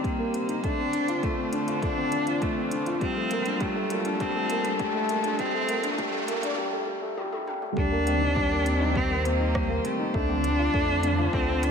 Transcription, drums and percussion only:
0.04 kick, closed hi-hat
0.34 closed hi-hat
0.49 closed hi-hat
0.64 kick, closed hi-hat
0.93 closed hi-hat
1.08 closed hi-hat
1.23 kick, closed hi-hat
1.53 closed hi-hat
1.68 closed hi-hat
1.82 kick, closed hi-hat
2.12 closed hi-hat
2.27 closed hi-hat
2.42 kick, closed hi-hat
2.71 closed hi-hat
2.86 closed hi-hat
3.01 kick, closed hi-hat
3.31 closed hi-hat
3.46 closed hi-hat
3.60 kick, closed hi-hat
3.90 closed hi-hat
4.05 closed hi-hat
4.20 kick, closed hi-hat
4.50 closed hi-hat
4.65 closed hi-hat
4.79 kick, closed hi-hat
5.09 closed hi-hat
5.24 closed hi-hat
5.39 kick, closed hi-hat
5.69 closed hi-hat
5.84 closed hi-hat
5.98 kick, closed hi-hat
6.28 closed hi-hat
6.43 closed hi-hat
7.18 high tom
7.32 high tom
7.48 mid tom
7.62 mid tom
7.77 kick
8.07 closed hi-hat, mid tom
8.36 kick
8.66 closed hi-hat
8.81 mid tom
8.96 kick
9.25 closed hi-hat
9.55 kick, cross-stick, mid tom
9.85 closed hi-hat
10.14 kick
10.29 mid tom
10.44 closed hi-hat
10.74 kick
11.03 closed hi-hat, mid tom
11.33 kick
11.63 closed hi-hat

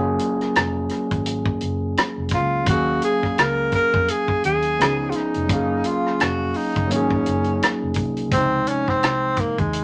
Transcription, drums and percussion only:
0.19 closed hi-hat
0.41 cross-stick, closed hi-hat
0.55 cross-stick, closed hi-hat
0.89 cross-stick, closed hi-hat
1.11 kick, closed hi-hat
1.26 closed hi-hat
1.46 kick
1.61 closed hi-hat
1.97 cross-stick, closed hi-hat
2.29 kick, closed hi-hat
2.33 cross-stick
2.66 kick, closed hi-hat
3.02 closed hi-hat
3.23 kick, cross-stick
3.38 cross-stick, closed hi-hat
3.72 kick, cross-stick, closed hi-hat
3.94 kick
4.08 closed hi-hat
4.28 kick
4.44 closed hi-hat
4.62 closed hi-hat
4.81 cross-stick, closed hi-hat
5.12 closed hi-hat
5.17 cross-stick
5.34 closed hi-hat
5.49 kick, closed hi-hat
5.84 closed hi-hat
6.06 cross-stick
6.20 cross-stick, closed hi-hat
6.54 open hi-hat
6.76 kick, closed hi-hat
6.91 closed hi-hat
7.10 kick
7.26 closed hi-hat
7.44 closed hi-hat
7.62 cross-stick, closed hi-hat
7.94 kick, closed hi-hat
8.17 closed hi-hat
8.31 kick, closed hi-hat
8.67 closed hi-hat
8.88 kick, cross-stick
9.03 cross-stick, closed hi-hat
9.36 kick, cross-stick, closed hi-hat
9.58 kick, closed hi-hat
9.73 closed hi-hat

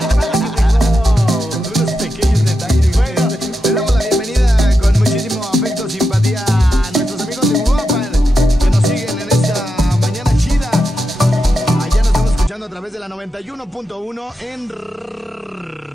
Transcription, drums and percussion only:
0.10 shekere
0.21 low woodblock, shekere
0.34 shekere
0.46 shekere
0.57 shekere
0.69 shekere
0.81 low woodblock, shekere
0.93 shekere
1.05 shekere
1.17 mid tom, shekere
1.28 low woodblock, shekere
1.40 shekere
1.51 shekere
1.64 shekere
1.75 shekere
1.87 low woodblock, shekere
1.99 shekere
2.10 shekere
2.22 shekere
2.35 mid tom, shekere
2.47 shekere
2.59 shekere
2.70 mid tom, shekere
2.82 shekere
2.93 shekere
3.06 shekere
3.17 low woodblock, shekere
3.29 shekere
3.41 shekere
3.53 shekere
3.64 shekere
3.77 low woodblock, shekere
3.87 shekere
4.00 low woodblock, shekere
4.11 shekere
4.24 shekere
4.35 shekere
4.47 shekere
4.59 low woodblock, shekere
4.71 shekere
4.83 shekere
4.94 mid tom, shekere
5.06 low woodblock, shekere
5.18 shekere
5.30 shekere
5.42 shekere
5.53 shekere
5.65 low woodblock, shekere
5.77 shekere
5.89 shekere
6.00 shekere
6.12 mid tom, shekere
6.24 shekere
6.37 shekere
6.47 mid tom, shekere
6.60 shekere
6.72 shekere
6.84 shekere
6.95 low woodblock, shekere
7.07 shekere
7.19 shekere
7.32 shekere
7.43 shekere
7.55 low woodblock, shekere
7.66 shekere
7.78 low woodblock, shekere
7.89 shekere
8.02 shekere
8.14 shekere
8.25 shekere
8.36 low woodblock, shekere
8.50 shekere
8.60 shekere
8.73 mid tom, shekere
8.84 low woodblock, shekere
8.97 shekere
9.08 shekere
9.20 shekere
9.31 shekere
9.44 low woodblock, shekere
9.55 shekere
9.67 shekere
9.79 shekere
9.91 mid tom, shekere
10.02 shekere
10.14 shekere
10.26 mid tom, shekere
10.39 shekere
10.49 shekere
10.62 shekere
10.73 low woodblock, shekere
10.85 shekere
10.97 shekere
11.08 shekere
11.20 shekere
11.33 low woodblock, shekere
11.44 shekere
11.56 low woodblock, shekere
11.68 shekere
11.80 shekere
11.91 shekere
12.04 shekere
12.15 low woodblock, shekere
12.27 shekere
12.38 shekere

